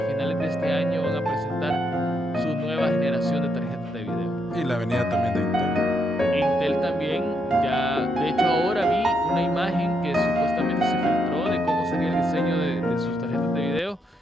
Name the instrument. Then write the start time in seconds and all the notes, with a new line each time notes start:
upright piano
Already playing: A2 C5 C#5
0.20 F3 C4 F4
0.40 D#5
0.62 F3 C4 F4 C#5
1.04 A2 C5
1.26 A5
1.50 F3 C4 F4
1.70 F#5
1.92 F3 C4 F4 F5
2.34 A#2 D#5
2.78 F3 A#3 F4 C#5
3.24 F3 A#3 F4
3.66 A#2
4.07 F3 A#3 F4
4.50 F3 A#3 F4
4.91 F#2 D#5
5.12 F5
5.35 F#3 A#3 D#4
5.54 F#5
5.76 F#3 A#3 D#4 D#5
6.19 F2 C#5
6.42 G#5
6.66 G#3 C#4 F4
7.11 G#3 C#4 F4
7.51 D#2 F5
7.72 F#5
7.96 D#3 C4 F#4
8.16 G#5
8.38 D#3 C4 F#4 F#5
8.82 C#2 F5
9.05 A#5
9.29 F3 C#4 F4
9.72 F3 C#4 F4
10.14 D#2 D#5
10.36 F5
10.59 F#3 C4 D#4
10.81 F#5
11.03 F#3 C4 D#4 F5
11.46 F2 D#5
11.67 A5
11.91 F3 C4 D#4
12.13 F5
12.37 F3 C4 D#4 C5
12.83 A#2 A#4
13.32 F3 A#3 C#4